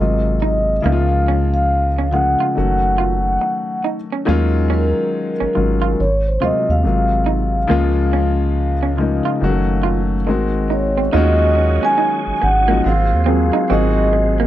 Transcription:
Already playing: grand piano C3 F#3, vibraphone D#5
0.00 analog synth bass G#1, grand piano G#3 A#3 F4
0.40 clean electric guitar D#4, vibraphone D#5
0.81 grand piano C#3 F3 G#3, vibraphone E5 F5
0.85 analog synth bass C#2, grand piano A#3 D#4, clean electric guitar A#3
0.92 grand piano F4
1.28 clean electric guitar C#4
1.54 vibraphone F5
1.99 clean electric guitar C#4
2.12 grand piano C#3 F3 G#3 A#3 G#4, vibraphone F#5, muted clean electric guitar stroke
2.40 clean electric guitar F4
2.55 analog synth bass F#1, grand piano D#3 F#3 A3 C#4 F#4
2.98 clean electric guitar F4
3.41 muted clean electric guitar stroke
3.84 clean electric guitar D#4
4.12 clean electric guitar C#4
4.25 analog synth bass D#2, grand piano D#3 F#3 G#3 C#4 F4, clean electric guitar A#3
4.70 clean electric guitar C#4, vibraphone A#4
5.40 analog synth bass G#1, clean electric guitar C#4
5.54 analog synth bass G#1, grand piano D#3 F#3 G#3 C#4 F4, muted clean electric guitar stroke
5.82 clean electric guitar F4
6.00 analog synth bass G#1, vibraphone C#5
6.27 vibraphone C5
6.40 analog synth bass D#2, grand piano C3 F#3 G#3 A#3 F4, clean electric guitar F4, vibraphone D#5
6.69 analog synth bass D#2, vibraphone F5
6.83 analog synth bass G#1, grand piano C3 F#3 G#3 A#3 F4
7.26 clean electric guitar D#4
7.67 analog synth bass C#2, grand piano C#3 F3 G#3 A#3 F4, clean electric guitar A#3
8.13 clean electric guitar C#4
8.83 clean electric guitar C#4
8.97 grand piano C#3 F3 G#3 A#3 D#4, muted clean electric guitar stroke
9.25 clean electric guitar F4
9.41 analog synth bass F#1, grand piano D#3 F#3 G#3 C#4 F#4
9.49 grand piano A3
9.83 clean electric guitar F4
10.26 analog synth bass G#1, grand piano D#3 G#3 A#3 C4 F#4, muted clean electric guitar stroke
10.70 clean electric guitar D#4, vibraphone C#5
10.98 clean electric guitar C4
11.12 analog synth bass D#2, tonewheel organ D#3 F#3 C#4 D#4 G#4, grand piano G#3 C#4 D#4 F4, horn section A#3 C#4 F#4, clean electric guitar D#4, vibraphone D#5
11.17 grand piano F#4
11.55 muted clean electric guitar stroke
11.83 clean electric guitar C#4, vibraphone G#5
11.98 clean electric guitar D#4
12.27 analog synth bass G#1
12.42 analog synth bass G#1, vibraphone F#5, muted clean electric guitar stroke
12.67 grand piano F3 G#3 C#4 D#4 F#4, clean electric guitar A#3
12.84 analog synth bass G#1, tonewheel organ G#3 C4, horn section A#3 C4 F4, vibraphone F5, muted clean electric guitar stroke
13.13 analog synth bass D#2
13.26 grand piano F#3 A#3 C4 F4 G#4, clean electric guitar C4
13.53 clean electric guitar D#4
13.69 analog synth bass G#1, grand piano F#3 A#3 C4 F4 G#4, tonewheel organ G#3, horn section C4 D#4 F#4, clean electric guitar C4, vibraphone D#5
14.13 muted clean electric guitar stroke
14.40 clean electric guitar A#3

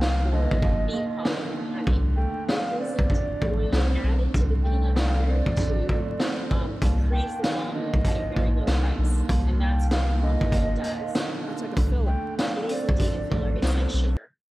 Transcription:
Already playing: sub bass C2, upright piano D#2 A#2 D3
0.01 upright piano D#3, flute F5, snare
0.32 upright piano D3, flute D#5
0.51 sub bass A#1, kick
0.62 sub bass G1, upright piano D#2, kick
0.93 upright piano A#2
1.25 upright piano D3, snare
1.87 sub bass C2, upright piano D3, kick
2.16 upright piano A3, flute G5
2.49 upright piano D4, flute F5, snare
2.79 upright piano C4, flute D5
2.99 sub bass C2, kick
3.10 upright piano D3, kick
3.29 sub bass A1
3.42 sub bass A1, upright piano A3, kick
3.72 sub bass C2, upright piano C4, snare
4.03 sub bass B1
4.34 sub bass C2, upright piano D3, kick
4.64 upright piano A3, flute G5
4.95 upright piano D4, flute F5, snare
5.27 upright piano C4, flute D5
5.46 sub bass A1, kick
5.57 sub bass A1, upright piano D3, kick
5.89 upright piano A3, kick
6.19 upright piano C4, snare
6.51 kick
6.81 sub bass C2, upright piano D#2, kick, closed hi-hat
7.12 upright piano A#2, flute G5
7.43 upright piano D#3, flute F5, snare, closed hi-hat
7.75 upright piano D3, flute D#5
7.94 sub bass C2, kick
8.05 upright piano D#2, kick, closed hi-hat
8.24 sub bass A#1
8.35 sub bass A#1, upright piano A#2, kick
8.67 sub bass C2, upright piano D3, snare, closed hi-hat
8.98 sub bass B1
9.29 sub bass C2, upright piano D#2, kick, closed hi-hat
9.60 upright piano A#2, flute G5
9.91 upright piano D#3, flute F5, snare, closed hi-hat
10.22 upright piano D3, flute D#5
10.41 sub bass A#1, kick
10.52 sub bass G1, upright piano D#2, kick, closed hi-hat
10.83 upright piano A#2, closed hi-hat
11.15 upright piano D3, snare, closed hi-hat
11.77 sub bass C2, upright piano D3, kick, closed hi-hat
12.06 upright piano A3, flute G5
12.38 upright piano D4, flute F5, snare, closed hi-hat
12.69 upright piano C4, flute D5, closed hi-hat
12.89 sub bass C2, kick
13.00 upright piano D3, kick, closed hi-hat
13.19 sub bass A1
13.31 sub bass A1, upright piano A3, kick
13.62 sub bass C2, upright piano C4, snare, closed hi-hat
13.93 sub bass B1

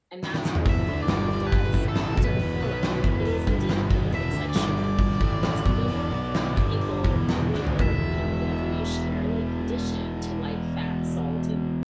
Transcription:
0.23 snare
0.34 snare
0.45 snare
0.55 mid tom
0.63 picked electric bass E1, overdriven electric guitar E2 B2 E3, kick, open hi-hat
0.69 lead electric guitar E5
0.86 picked electric bass D2, overdriven electric guitar D3 A3 D4, open hi-hat
1.02 lead electric guitar D5
1.07 picked electric bass G1, overdriven electric guitar G2 D3 G3, snare, open hi-hat
1.31 open hi-hat
1.47 lead electric guitar B4
1.52 kick, open hi-hat
1.64 snare
1.74 picked electric bass A1, overdriven electric guitar A2 E3 A3, kick, open hi-hat
1.89 lead electric guitar A4
1.95 snare, open hi-hat
2.15 picked electric bass B1, overdriven electric guitar B2 F#3 B3, kick, open hi-hat
2.24 lead electric guitar B4
2.39 picked electric bass E1, overdriven electric guitar E2 B2 E3, open hi-hat
2.61 picked electric bass B1, overdriven electric guitar B2 F#3 B3, open hi-hat
2.82 snare, open hi-hat
2.93 snare
3.04 picked electric bass E1, overdriven electric guitar E2 B2 E3, kick, open hi-hat
3.25 open hi-hat
3.47 picked electric bass G1, overdriven electric guitar G2 D3 G3, kick, open hi-hat
3.69 snare, open hi-hat
3.90 picked electric bass B1, overdriven electric guitar B2 F#3 B3, kick, open hi-hat
4.11 picked electric bass E1, overdriven electric guitar E2 B2 E3, lead electric guitar E5, open hi-hat
4.32 picked electric bass D2, overdriven electric guitar D3 A3 D4, open hi-hat
4.49 lead electric guitar D5
4.54 picked electric bass G1, overdriven electric guitar G2 D3 G3, snare, open hi-hat
4.66 snare
4.77 open hi-hat
4.83 lead electric guitar D5
4.99 kick, open hi-hat
5.11 snare
5.20 picked electric bass A1, overdriven electric guitar A2 E3 A3, kick, open hi-hat
5.43 snare, open hi-hat
5.65 picked electric bass B1, overdriven electric guitar B2 F#3 B3, kick, open hi-hat
5.88 picked electric bass E1, overdriven electric guitar E2 B2 E3, open hi-hat
6.11 picked electric bass B1, overdriven electric guitar B2 F#3 B3, open hi-hat
6.34 snare, open hi-hat
6.55 picked electric bass G1, overdriven electric guitar G2 D3 G3, kick, open hi-hat
6.81 open hi-hat
7.04 picked electric bass E1, overdriven electric guitar E2 B2 E3, kick, open hi-hat
7.28 snare, open hi-hat
7.54 picked electric bass D2, overdriven electric guitar D3 A3 D4, snare
7.67 floor tom
7.78 picked electric bass E1, distorted electric guitar E2 B2, overdriven electric guitar E3 G#3 B3 E4, lead electric guitar E5, kick, floor tom
7.83 distorted electric guitar E3

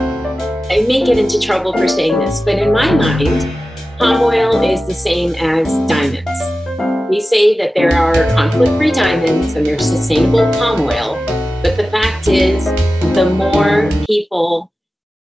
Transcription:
Already playing: upright piano A3 C4 E4 F#4 A4 C5
0.01 upright bass D2
0.25 upright piano D5
0.38 upright piano A4 C5 E5, closed hi-hat
0.63 open hi-hat
0.76 upright bass G#1, open hi-hat
1.00 upright piano A3 A#3 C4 F4
1.14 upright bass G1, kick, open hi-hat
1.51 closed hi-hat
1.73 upright piano A3 A#3 C4 F4 F5, snare
1.88 upright piano D5, open hi-hat
2.09 upright piano G3 A3 C#4 E4 C#5
2.14 upright piano G4
2.26 upright bass A1, kick, open hi-hat
2.47 upright piano D5
2.60 upright piano E5, mid tom
2.65 upright piano G4 C#5
2.77 mid tom
2.87 upright piano G3 A3 C#4 E4, mid tom
3.01 snare
3.25 upright piano F3 A3 C4 E4, muted upright bass stroke, kick, crash
3.39 upright bass D2, kick
3.77 closed hi-hat
4.00 upright piano F3 A3 C4 E4 D5, open hi-hat
4.11 upright piano G5, open hi-hat
4.37 upright bass B1, upright piano F5
4.52 upright bass C2, upright piano G3 A#3 D4 E4 G4 A#4 E5, kick, open hi-hat
4.89 closed hi-hat
5.13 open hi-hat
5.27 open hi-hat
5.51 muted upright bass stroke
5.64 upright bass F2, upright piano G3 A3 C4 E4, kick, open hi-hat
5.89 snare
6.02 closed hi-hat
6.26 upright piano F5, open hi-hat
6.40 upright piano D5, open hi-hat
6.66 upright piano C5
6.78 upright piano G3 A3 C4 E4 A4 C5 F5
7.77 upright piano D2 F3 A3 C4 D4
7.90 upright bass D2, kick, ride
8.14 upright piano A4 C5 E5, kick, ride
8.28 upright bass A2, hi-hat pedal
8.52 upright piano F3 A3 C4 E4, ride
8.65 upright bass F2, upright piano D5, kick, ride
8.89 upright piano C5
9.01 upright bass C2, upright piano F#4 A4 D#5, kick, ride
9.27 upright piano F#3 A3 C4 D#4, muted upright bass stroke, ride
9.40 upright bass C#2, kick, hi-hat pedal
9.65 ride
9.78 upright bass A1, upright piano F#3 A3 C4 D#4, kick, ride
10.15 upright bass A#1, upright piano F3 A3 C4 D4, kick, ride
10.38 upright piano A4 C5 E5
10.53 upright bass C2, kick, hi-hat pedal, ride
10.77 ride
10.90 upright bass D2, upright piano D5, kick, ride
11.13 upright piano C5
11.27 upright bass B1, upright piano F#4 A4 D#5, kick, ride
11.65 upright bass F#2, kick, ride
12.02 upright bass D#2, kick, hi-hat pedal, ride
12.26 upright piano F3 G#3 C4 D#4, kick, ride
12.39 upright bass C#2, ride
12.66 upright piano G#4 C5 D#5
12.77 upright bass E2, kick, hi-hat pedal, ride
13.01 upright piano F3 G#3 C4 D#4, ride
13.11 upright piano C5, ride
13.15 upright bass D#2, upright piano C#5, kick
13.41 upright piano C5
13.53 upright bass F2, upright piano D3 D#3 G3 A3 G4 D#5, kick, ride
13.58 upright piano A4
13.91 upright bass D2, kick, ride

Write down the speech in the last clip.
I may get into trouble for saying this, but in my mind, palm oil is the same as diamonds. We say that there are conflict free diamonds and there's sustainable palm oil, but the fact is, the more people